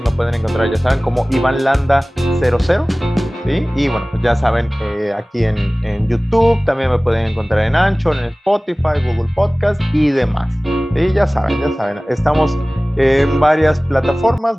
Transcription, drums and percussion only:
0.06 kick, closed hi-hat
0.33 closed hi-hat
0.48 closed hi-hat
0.75 closed hi-hat
0.90 kick, cross-stick, closed hi-hat
1.17 closed hi-hat
1.32 closed hi-hat
1.59 closed hi-hat
1.74 kick, closed hi-hat
2.02 closed hi-hat
2.18 closed hi-hat
2.44 closed hi-hat
2.60 kick, snare
2.89 snare
3.17 snare

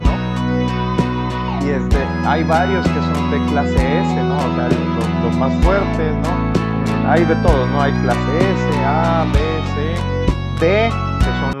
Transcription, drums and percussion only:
0.05 kick, closed hi-hat
0.36 closed hi-hat
0.68 closed hi-hat
0.98 snare, closed hi-hat
1.30 closed hi-hat
1.61 closed hi-hat
1.92 kick, clap, closed hi-hat
2.07 clap
2.23 clap, closed hi-hat
2.53 clap, closed hi-hat
2.85 snare, closed hi-hat
3.16 clap, closed hi-hat
3.48 closed hi-hat
3.78 kick, clap, closed hi-hat
3.94 clap
4.09 clap, closed hi-hat
4.40 clap, closed hi-hat
4.71 snare, closed hi-hat
5.02 clap, closed hi-hat
5.32 closed hi-hat
5.63 kick, clap, closed hi-hat
5.79 clap
5.93 clap, closed hi-hat
6.24 clap, closed hi-hat
6.55 snare, closed hi-hat
6.86 clap, closed hi-hat
7.16 closed hi-hat
7.48 kick, clap, closed hi-hat
7.65 clap
7.79 closed hi-hat
7.96 clap
8.10 clap, closed hi-hat
8.27 clap
8.40 snare, closed hi-hat
8.58 clap
8.73 clap, closed hi-hat
9.04 clap, closed hi-hat
9.20 clap
9.34 kick, clap, crash
9.66 closed hi-hat
9.97 clap, closed hi-hat
10.28 kick, snare, closed hi-hat
10.58 clap, closed hi-hat
10.91 closed hi-hat
11.21 kick, clap, closed hi-hat

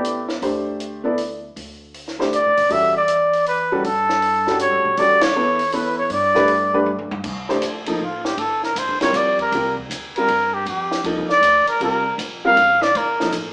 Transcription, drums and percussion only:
0.04 closed hi-hat
0.29 snare
0.42 open hi-hat
0.80 closed hi-hat
1.18 open hi-hat
1.57 open hi-hat
1.94 open hi-hat
2.08 snare
2.21 snare
2.33 closed hi-hat
2.57 open hi-hat
2.70 open hi-hat
3.08 closed hi-hat
3.33 open hi-hat
3.46 open hi-hat
3.84 open hi-hat
4.09 snare
4.22 open hi-hat
4.47 snare
4.59 closed hi-hat
4.97 open hi-hat
5.21 snare, ride
5.59 open hi-hat
5.72 open hi-hat
6.10 open hi-hat
6.35 snare
6.48 open hi-hat
6.86 high tom
6.99 high tom
7.11 high tom
7.24 kick, crash
7.49 snare
7.62 hi-hat pedal, ride
7.86 ride
8.25 snare
8.38 ride
8.63 snare
8.76 hi-hat pedal, ride
9.01 snare, ride
9.14 hi-hat pedal, ride
9.39 kick, ride
9.52 ride
9.77 kick
9.91 hi-hat pedal, ride
10.16 ride
10.28 ride
10.66 ride
10.91 snare
11.04 ride
11.29 snare
11.43 hi-hat pedal, ride
11.67 ride
11.81 ride
12.19 hi-hat pedal, ride
12.57 ride
12.82 snare
12.95 ride
13.20 snare
13.32 hi-hat pedal, ride

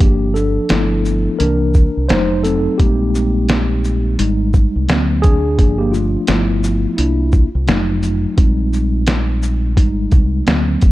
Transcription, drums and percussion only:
0.00 kick, closed hi-hat
0.36 shaker
0.69 snare, closed hi-hat
1.05 shaker
1.40 closed hi-hat
1.74 kick, shaker
2.09 snare, closed hi-hat
2.44 closed hi-hat, shaker
2.80 kick, closed hi-hat
3.15 shaker
3.49 snare, closed hi-hat
3.84 shaker
4.19 closed hi-hat
4.54 kick, shaker
4.89 snare, closed hi-hat
5.24 kick, closed hi-hat, shaker
5.59 kick, closed hi-hat
5.94 shaker
6.27 snare, closed hi-hat
6.64 shaker
6.98 closed hi-hat
7.32 kick, shaker
7.68 snare, closed hi-hat
8.03 closed hi-hat, shaker
8.38 kick, closed hi-hat
8.73 shaker
9.07 snare, closed hi-hat
9.43 shaker
9.77 kick, closed hi-hat
10.11 kick, closed hi-hat, shaker
10.47 snare, closed hi-hat
10.81 kick, closed hi-hat, shaker

